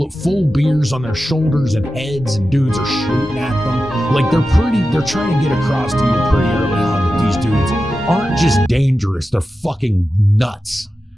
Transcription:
0.14 D#3 D#4 G#4
0.20 C5
0.25 D#2
0.65 C4 G#4 C5
1.06 C4 G#4 C5
1.27 D#3
1.32 C#4
1.36 G4
1.41 C5
1.46 D#2
1.86 C#4 G4 C5
2.26 C#4 G4 C5
2.51 G#2
2.56 D#4
2.60 G#4
2.64 G#1 G#3 C5
2.69 G#2 D#4 G#4 C6
2.89 C4 G#4 G#5
3.00 A#4
3.09 G#1 G#2 G#3 D#4 C5 C6
3.30 C4 G#4 G#5
3.41 C#5
3.50 G#1 G#2 G#3 D#4 D#5 C6
3.70 A#2 C4 G#4 G#5
3.77 D#4
3.82 G4
3.86 C#5
3.91 A#1 A#2 A#3 D#4 C5 A#5
4.10 C#4 G4 G5
4.30 A#1 A#2 A#3 D#4 A#4 A#5
4.52 C#4 G4 G5
4.72 A#1 A#2 A#3 D#4 A#5
4.91 C3 C#4 G4 G5
5.00 D#4
5.04 G#4
5.09 C2 C3 G#3 C5
5.13 D#4 G#4 C6
5.32 C4 G#4 G#5
5.45 A#4
5.52 C2 C3 G#3 D#4 C5 C6
5.73 C4 G#4 G#5
5.83 C#5
5.91 C2 C3 G#3 D#4 D#5 C6
6.13 F3 C4 G#4 G#5
6.20 D#4
6.24 G#4
6.28 C5
6.33 F1 F2 G#3 D#4 F5
6.53 C4 F4 G#5
6.72 F1 F2 G#3 D#4 G#4 F5
6.92 C4 F4 G#5
7.12 F1 F2 G#3 D#4 F5
7.32 C#3 C4 F4 G#5
7.38 F4
7.43 G#4
7.47 A#4 C#5
7.52 C#2 G#3 F4 A#5
7.71 A#3 G#4 G#5
7.90 C#2 G#3 F4 F5 A#5
8.11 A#3 G#4 G#5
8.23 G5
8.30 C#2 G#3 F4 G#5 A#5
8.51 D3 A#3 G#4 G#5
8.58 F4
8.62 G#4

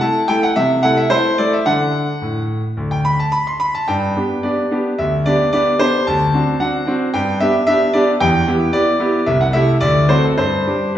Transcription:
0.01 A3 E4 A4 A5
0.28 A3 E4 A4 G5
0.43 F#5
0.56 C3 E5
0.83 A3 E4 A4 F#5
0.97 E5
1.10 A3 E4 A4 C5
1.38 A3 E4 A4 D5
1.53 E5
1.66 D3 D4 A4 F#5
2.22 A2
2.77 D2
2.91 G5
3.05 B5
3.19 A5
3.32 B5
3.47 C6
3.60 B5
3.75 A5
3.88 G2 G5
4.17 B3 D4 G4
4.43 B3 D4 G4 D5
4.71 B3 D4 G4
4.98 D2 E5
5.26 B3 D4 G4 D5
5.53 B3 D4 G4 D5
5.79 B3 D4 G4 C5
6.07 D2 A5
6.34 C4 D4 F#4
6.60 C4 D4 F#4 F#5
6.87 C4 D4 F#4
7.14 G2 G5
7.40 B3 D4 G4 E5
7.67 B3 D4 G4 E5
7.93 B3 D4 G4 D5
8.20 E2 G5
8.48 B3 E4 G4
8.73 B3 E4 G4 D5
9.00 B3 E4 G4
9.26 C2 E5
9.41 F#5
9.53 A3 E4 G4 E5
9.80 D2 D5
10.09 A3 C4 F#4 C5
10.24 A4
10.38 G2 C5
10.66 G3 D4 G4

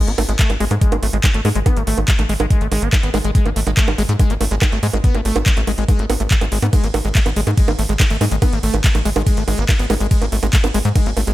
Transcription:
0.07 G#1 B3, closed hi-hat
0.18 G#1 A3, open hi-hat, high bongo
0.29 G#1 G#3, closed hi-hat
0.39 A3, kick, clap, closed hi-hat
0.50 G#1 F#3, closed hi-hat, high bongo
0.60 G#1 G#3, open hi-hat
0.71 G#2 G#3, closed hi-hat, high bongo
0.81 G#3, kick, closed hi-hat
0.92 G#1 B3, closed hi-hat, high bongo
1.03 G#1 A3, open hi-hat
1.13 G#1 G#3, closed hi-hat
1.24 G#3, kick, clap, closed hi-hat, high bongo
1.34 G#1 A3, closed hi-hat
1.45 G#2 G#3, open hi-hat, high bongo
1.55 G#1 G#3, closed hi-hat
1.66 B3, kick, closed hi-hat, high bongo
1.76 G#1 A3, closed hi-hat
1.87 G#1 A3, open hi-hat
1.98 G#1 G#3, closed hi-hat, high bongo
2.08 G#3, kick, clap, closed hi-hat
2.19 A1 A3, closed hi-hat, high bongo
2.29 G#1 G#3, open hi-hat
2.40 G#1 G#3, closed hi-hat, high bongo
2.50 G#3, kick, closed hi-hat
2.61 G#1 A3, closed hi-hat
2.72 G#1 G#3, open hi-hat, high bongo
2.82 G#1 B3, closed hi-hat
2.93 G#3, kick, clap, closed hi-hat, high bongo
3.03 G#1 B3, closed hi-hat
3.14 G#1 G#3, open hi-hat, high bongo
3.24 G#1 G#3, closed hi-hat
3.35 G#3, kick, closed hi-hat
3.46 G#1 B3, closed hi-hat, high bongo
3.56 G#1 A3, open hi-hat
3.67 G#1 G#3, closed hi-hat, high bongo
3.77 A3, kick, clap, closed hi-hat
3.88 G#1 F#3, closed hi-hat, high bongo
3.98 G#1 G#3, open hi-hat
4.09 G#2 G#3, closed hi-hat
4.19 G#3, kick, closed hi-hat, high bongo
4.30 G#1 B3, closed hi-hat
4.41 G#1 A3, open hi-hat, high bongo
4.51 G#1 G#3, closed hi-hat
4.62 G#3, kick, clap, closed hi-hat, high bongo
4.72 G#1 A3, closed hi-hat
4.83 G#2 G#3, open hi-hat
4.93 G#1 G#3, closed hi-hat, high bongo
5.04 B3, kick, closed hi-hat
5.15 G#1 A3, closed hi-hat, high bongo
5.25 G#1 A3, open hi-hat
5.36 G#1 G#3, closed hi-hat, high bongo
5.46 G#3, kick, clap, closed hi-hat
5.57 A1 A3, closed hi-hat
5.67 G#1 G#3, open hi-hat, high bongo
5.78 G#1 G#3, closed hi-hat
5.88 G#3, kick, closed hi-hat, high bongo
5.99 G#1 A3, closed hi-hat
6.10 G#1 B3, open hi-hat, high bongo
6.20 G#1 A3, closed hi-hat
6.31 G#3, kick, clap, closed hi-hat
6.41 G#1 G#3, closed hi-hat, high bongo
6.52 G#1 G#3, open hi-hat
6.62 G#2 B3, closed hi-hat, high bongo
6.73 G#3, kick, closed hi-hat, ride, high bongo
6.84 G#1 B3, closed hi-hat
6.94 G#1 A3, open hi-hat, high bongo
7.05 G#1 G#3, closed hi-hat
7.15 A3, kick, clap, closed hi-hat, ride
7.26 G#1 B3, closed hi-hat, high bongo
7.36 G#1 G#3, open hi-hat
7.47 G#2 G#3, closed hi-hat, high bongo
7.57 G#3, kick, closed hi-hat, ride
7.68 G#1 B3, closed hi-hat, high bongo
7.79 G#1 A3, open hi-hat
7.89 G#1 G#3, closed hi-hat
8.00 G#3, kick, clap, closed hi-hat, ride, high bongo
8.10 G#1 A3, closed hi-hat
8.21 G#2 G#3, open hi-hat, high bongo
8.31 G#1 G#3, closed hi-hat
8.42 B3, kick, closed hi-hat, ride, high bongo
8.53 G#1 A3, closed hi-hat
8.63 G#1 A3, open hi-hat
8.74 G#1 G#3, closed hi-hat, high bongo
8.84 G#3, kick, clap, closed hi-hat, ride
8.95 A1 A3, closed hi-hat, high bongo
9.05 G#1 G#3, open hi-hat
9.16 G#1 G#3, closed hi-hat, high bongo
9.27 G#3, kick, closed hi-hat, ride
9.37 G#1 A3, closed hi-hat
9.48 G#1 G#3, open hi-hat, high bongo
9.58 G#1 B3, closed hi-hat
9.69 G#3, kick, clap, closed hi-hat, ride, high bongo
9.79 G#1 B3, closed hi-hat
9.90 G#1 G#3, open hi-hat, high bongo
10.00 G#1 G#3, closed hi-hat
10.11 G#3, kick, closed hi-hat, ride
10.22 G#1 B3, closed hi-hat, high bongo
10.32 G#1 A3, open hi-hat
10.43 G#1 G#3, closed hi-hat, high bongo
10.53 A3, kick, clap, closed hi-hat, ride
10.64 G#1 B3, closed hi-hat, high bongo
10.74 G#1 G#3, open hi-hat
10.85 G#2 G#3, closed hi-hat
10.96 G#3, kick, closed hi-hat, ride, high bongo
11.06 G#1 B3, closed hi-hat
11.17 G#1 A3, open hi-hat, high bongo
11.27 G#1 G#3, closed hi-hat

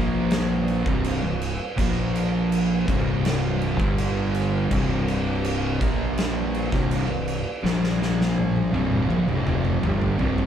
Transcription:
Already playing: A#1 A#2 F3 A#3
0.31 snare, crash
0.68 crash
0.86 C1 C2 G2 C3, kick
1.05 crash
1.23 C1 C2 G2
1.42 crash
1.76 A#1 A#2 F3 A#3 F4 C5, kick, crash
2.16 crash
2.52 crash
2.87 C1 C2 G2 C3 G4, kick, crash
3.25 snare, crash
3.61 crash
3.79 G1 G2 D3 G3, kick
3.98 crash
4.35 crash
4.70 C1 C2 G2 C3 C4 G4 D5, kick, crash
5.08 crash
5.45 crash
5.80 A#1 A#2 F3 A#3, kick, crash
6.18 snare, crash
6.55 crash
6.72 C1 C2 G2 C3, kick, snare
6.91 crash
7.08 C1 C2 G2
7.28 crash
7.63 A#1 A#2 F3 A#3 F4 C5, snare
7.84 snare
8.02 snare
8.21 snare
8.38 high tom
8.56 high tom
8.73 C1 C2 G2 C3 C4 G4 D5, high tom
8.92 mid tom
9.09 A#1 A#2 F3, mid tom
9.27 C1 C2 G2, mid tom
9.45 F1 F2 C3 F3, mid tom
9.65 mid tom
9.82 G1 G2 D3 G3, mid tom
10.01 floor tom
10.19 C1 C2 G2 C3, floor tom
10.38 floor tom

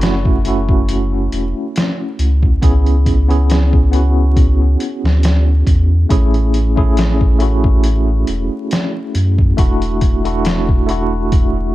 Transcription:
Already playing: F#1 A3 C#4 E4 F#4
0.01 snare, closed hi-hat
0.25 kick
0.44 A3 C#4 E4 F#4, closed hi-hat
0.69 kick
0.89 closed hi-hat
1.32 E1, closed hi-hat
1.76 snare, closed hi-hat
2.19 C#2, closed hi-hat
2.43 kick
2.62 C#2 B3 C#4 E4 G#4, kick, closed hi-hat
2.86 closed hi-hat
3.06 kick, closed hi-hat
3.28 B3 C#4 E4 G#4, closed hi-hat
3.50 snare, closed hi-hat
3.73 kick
3.91 B3 C#4 E4, closed hi-hat
3.96 F#4
4.36 kick, closed hi-hat
4.80 closed hi-hat
5.04 D2, snare
5.23 snare, closed hi-hat
5.67 E2, kick, closed hi-hat
6.09 A1 A3 C#4 E4 G#4, kick, closed hi-hat
6.34 closed hi-hat
6.54 closed hi-hat
6.76 A3 C#4 E4 G#4, kick
6.97 snare, closed hi-hat
7.21 kick
7.39 A3 C#4 E4 F#4, closed hi-hat
7.64 kick
7.84 closed hi-hat
8.27 E1, closed hi-hat
8.71 snare, closed hi-hat
9.15 F#2, closed hi-hat
9.38 kick
9.57 E1 A3 D4 E4 F#4, kick, closed hi-hat
9.82 closed hi-hat
10.01 kick, closed hi-hat
10.24 A3 D4 E4 F#4, closed hi-hat
10.45 snare, closed hi-hat
10.69 kick
10.87 A3 D4 E4 F#4, closed hi-hat
11.32 kick, closed hi-hat

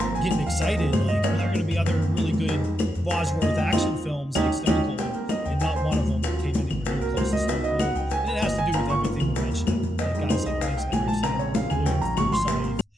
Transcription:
Already playing: G#1
0.00 F3 A#3 C4 A#5, high bongo, high conga, maracas
0.15 G#5, high bongo, high conga, maracas
0.31 G5, high bongo, high conga, claves, maracas
0.46 D#2 F5, high bongo, high conga, maracas
0.62 D#5, high bongo, high conga, maracas
0.76 F3 A#3 C4 G#4, high bongo, high conga, maracas
0.93 G2 C5, high bongo, low bongo, high conga, claves, maracas
1.08 D#5, high conga, maracas
1.23 F3 A#3 C#4 C#5, high bongo, high conga, claves, maracas
1.39 F5, high bongo, high conga, maracas
1.55 high bongo, high conga, maracas
1.70 F#2, high bongo, high conga, low conga, claves, maracas
1.85 E3 A#3 C4, high bongo, high conga, low conga, maracas
2.02 high bongo, high conga, maracas
2.17 F2, high bongo, low bongo, high conga, claves, maracas
2.33 high conga, maracas
2.48 G3 G#3 D#4, high bongo, high conga, maracas
2.64 high bongo, high conga, maracas
2.79 high bongo, high conga, claves, maracas
2.95 F2, high bongo, high conga, maracas
3.10 G#5, high bongo, high conga, maracas
3.26 C5, high bongo, high conga, maracas
3.41 F2 D#5, high bongo, low bongo, high conga, claves, maracas
3.57 G5, high conga, maracas
3.73 F2 C4 D#4 F4, low bongo, high conga, claves, maracas
4.35 D#2 C#4 D#4 G4, low bongo, high conga, claves, maracas
4.66 D#2 C#4 D#4 G4, low bongo, high conga, claves, maracas
4.98 G3 A#3 C4 G5, high bongo, high conga, maracas
5.13 A#4, high bongo, high conga, maracas
5.29 D#5, high bongo, high conga, claves, maracas
5.45 D#2 G5, high bongo, high conga, maracas
5.60 G#5, high bongo, high conga, maracas
5.76 C5, high bongo, high conga, maracas
5.92 D#2, high bongo, low bongo, high conga, claves, maracas
6.07 high conga, maracas
6.23 F#3 C#4 F4, high bongo, high conga, claves, maracas
6.39 high bongo, high conga, maracas
6.54 high bongo, high conga, maracas
6.70 G#1, high bongo, high conga, low conga, claves, maracas
6.85 A#3 C4 F#4, high bongo, high conga, maracas
7.01 C2 A#4, high bongo, high conga, maracas
7.17 C#2 C5, high bongo, low bongo, high conga, claves, maracas
7.33 D#5, high conga, maracas
7.48 B3 D#4 E4 F#4 E5, high bongo, high conga, maracas
7.64 D#5, high bongo, high conga, maracas
7.79 F#5, high bongo, high conga, claves, maracas
7.95 C#2 G5, high bongo, high conga, maracas
8.10 G#5, high bongo, high conga, maracas
8.26 B4, high bongo, high conga, maracas
8.42 G1 D#5, high bongo, low bongo, high conga, claves, maracas
8.57 G#5, maracas
8.72 A#3 C#4 F4 A#5, high bongo, high conga, claves, maracas
8.89 C#6, high bongo, high conga, maracas
9.04 high bongo, high conga, maracas
9.20 C2, high bongo, high conga, low conga, claves, maracas
9.36 G3 A#3 E4, high bongo, high conga, maracas
9.51 E2, high bongo, high conga, maracas
9.67 F2, high bongo, low bongo, high conga, claves, maracas
9.83 high conga, maracas
9.99 D#5, high bongo, high conga, maracas
10.14 G3 G#3 D#4 G4, high bongo, high conga, maracas
10.29 C5, high bongo, high conga, claves, maracas
10.46 C2 D#5, high bongo, high conga, maracas
10.61 F5, high bongo, high conga, maracas
10.77 G5, high bongo, high conga, maracas
10.92 A#1 G#5, high bongo, low bongo, high conga, claves, maracas
11.08 A5, high conga, maracas
11.23 C#3 G#3 C4 A#5, high bongo, claves, maracas
11.39 C#5, high bongo, maracas
11.55 F5, high bongo, high conga, maracas
11.70 D#2 G#5, high bongo, high conga, low conga, claves, maracas
11.85 F3 G3 C#4 G5, high bongo, high conga, maracas
12.01 A#1 A#5, high bongo, high conga, maracas
12.17 G#1 C#6, high bongo, low bongo, high conga, claves, maracas
12.32 C6, high conga, maracas
12.47 C3 G3 A#3, high bongo, high conga, maracas
12.64 high bongo, high conga, maracas

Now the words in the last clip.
getting excited like are there going to be other really good Bosworth action films like Stone Cold and not one of them came anywhere near close to Stone Cold. And it has to do with everything we're mentioning like guys like Lance Henriksen, William Forsythe,